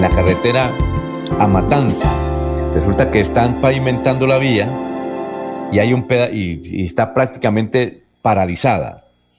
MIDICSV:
0, 0, Header, 1, 8, 480
1, 0, Start_track
1, 0, Key_signature, -1, "minor"
1, 0, Tempo, 692042
1, 665, Tempo, 726392
1, 1625, Time_signature, 4, 2, 24, 8
1, 1625, Tempo, 750939
1, 5475, End_track
2, 0, Start_track
2, 0, Title_t, "String section"
2, 0, Program_c, 0, 48
2, 0, Note_on_c, 0, 72, 97
2, 0, Note_on_c, 0, 84, 109
2, 1352, Note_off_c, 0, 84, 0
2, 1353, Note_off_c, 0, 72, 0
2, 1377, Note_on_c, 0, 65, 90
2, 1377, Note_on_c, 0, 76, 87
2, 1377, Note_on_c, 0, 81, 97
2, 3901, Note_off_c, 0, 65, 0
2, 3901, Note_off_c, 0, 76, 0
2, 3901, Note_off_c, 0, 81, 0
2, 5475, End_track
3, 0, Start_track
3, 0, Title_t, "Tine electric piano"
3, 0, Program_c, 1, 4
3, 0, Control_c, 1, 64, 127
3, 0, Note_on_c, 1, 60, 92
3, 0, Note_on_c, 1, 64, 79
3, 0, Note_on_c, 1, 65, 84
3, 0, Note_on_c, 1, 69, 100
3, 328, Note_off_c, 1, 60, 0
3, 329, Note_off_c, 1, 64, 0
3, 329, Note_off_c, 1, 65, 0
3, 332, Note_off_c, 1, 69, 0
3, 894, Note_on_c, 1, 60, 79
3, 896, Note_on_c, 1, 64, 65
3, 901, Note_on_c, 1, 65, 75
3, 905, Note_on_c, 1, 67, 96
3, 1353, Note_off_c, 1, 60, 0
3, 1361, Note_on_c, 1, 60, 88
3, 1365, Note_off_c, 1, 64, 0
3, 1372, Note_on_c, 1, 64, 69
3, 1376, Note_off_c, 1, 65, 0
3, 1382, Note_off_c, 1, 67, 0
3, 1384, Note_on_c, 1, 65, 78
3, 1387, Control_c, 1, 64, 0
3, 1395, Note_on_c, 1, 67, 96
3, 1479, Control_c, 1, 64, 127
3, 1632, Control_c, 1, 64, 0
3, 1733, Control_c, 1, 64, 127
3, 3885, Note_off_c, 1, 60, 0
3, 3897, Note_off_c, 1, 64, 0
3, 3908, Note_off_c, 1, 65, 0
3, 3918, Note_off_c, 1, 67, 0
3, 5151, Control_c, 1, 64, 0
3, 5475, End_track
4, 0, Start_track
4, 0, Title_t, "Harmonium"
4, 0, Program_c, 2, 20
4, 0, Note_on_c, 2, 50, 84
4, 0, Note_on_c, 2, 53, 67
4, 0, Note_on_c, 2, 57, 73
4, 0, Note_on_c, 2, 60, 76
4, 0, Note_on_c, 2, 62, 82
4, 1351, Note_off_c, 2, 50, 0
4, 1367, Note_off_c, 2, 60, 0
4, 1370, Note_off_c, 2, 53, 0
4, 1370, Note_off_c, 2, 57, 0
4, 1370, Note_off_c, 2, 62, 0
4, 1377, Note_on_c, 2, 60, 64
4, 1380, Note_on_c, 2, 55, 68
4, 1383, Note_on_c, 2, 53, 60
4, 1384, Note_on_c, 2, 50, 65
4, 1388, Note_on_c, 2, 76, 74
4, 3901, Note_off_c, 2, 60, 0
4, 3904, Note_off_c, 2, 55, 0
4, 3906, Note_off_c, 2, 53, 0
4, 3908, Note_off_c, 2, 50, 0
4, 3911, Note_off_c, 2, 76, 0
4, 5475, End_track
5, 0, Start_track
5, 0, Title_t, "Trombone section"
5, 0, Program_c, 3, 61
5, 1380, Note_on_c, 3, 55, 67
5, 1381, Note_on_c, 3, 45, 65
5, 1384, Note_on_c, 3, 60, 85
5, 3904, Note_off_c, 3, 55, 0
5, 3905, Note_off_c, 3, 45, 0
5, 3907, Note_off_c, 3, 60, 0
5, 5475, End_track
6, 0, Start_track
6, 0, Title_t, "Fingered electric bass"
6, 0, Program_c, 4, 33
6, 82, Note_on_c, 4, 41, 94
6, 176, Note_off_c, 4, 41, 0
6, 557, Note_on_c, 4, 29, 89
6, 656, Note_off_c, 4, 29, 0
6, 1034, Note_on_c, 4, 31, 80
6, 1130, Note_off_c, 4, 31, 0
6, 1385, Note_on_c, 4, 38, 86
6, 3908, Note_off_c, 4, 38, 0
6, 5475, End_track
7, 0, Start_track
7, 0, Title_t, "Muted fingered electric bass strokes"
7, 436, Note_on_c, 9, 29, 44
7, 506, Note_off_c, 9, 29, 0
7, 910, Note_on_c, 9, 29, 49
7, 976, Note_off_c, 9, 29, 0
7, 5475, End_track
8, 0, Start_track
8, 0, Title_t, "Drums"
8, 79, Note_on_c, 9, 36, 101
8, 149, Note_off_c, 9, 36, 0
8, 186, Note_on_c, 9, 42, 85
8, 186, Note_on_c, 9, 63, 77
8, 193, Note_on_c, 9, 38, 110
8, 256, Note_off_c, 9, 42, 0
8, 256, Note_off_c, 9, 63, 0
8, 263, Note_off_c, 9, 38, 0
8, 435, Note_on_c, 9, 42, 72
8, 504, Note_off_c, 9, 42, 0
8, 553, Note_on_c, 9, 36, 94
8, 623, Note_off_c, 9, 36, 0
8, 669, Note_on_c, 9, 62, 52
8, 669, Note_on_c, 9, 64, 71
8, 735, Note_off_c, 9, 62, 0
8, 735, Note_off_c, 9, 64, 0
8, 898, Note_on_c, 9, 64, 75
8, 964, Note_off_c, 9, 64, 0
8, 1144, Note_on_c, 9, 63, 75
8, 1211, Note_off_c, 9, 63, 0
8, 1275, Note_on_c, 9, 38, 79
8, 1276, Note_on_c, 9, 63, 74
8, 1341, Note_off_c, 9, 38, 0
8, 1342, Note_off_c, 9, 63, 0
8, 1380, Note_on_c, 9, 49, 82
8, 1381, Note_on_c, 9, 36, 112
8, 1382, Note_on_c, 9, 62, 75
8, 1446, Note_off_c, 9, 49, 0
8, 1447, Note_off_c, 9, 36, 0
8, 1448, Note_off_c, 9, 62, 0
8, 5475, End_track
0, 0, End_of_file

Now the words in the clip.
la carretera a Matanza. Resulta que están pavimentando la vía y hay un peda y está prácticamente paralizada.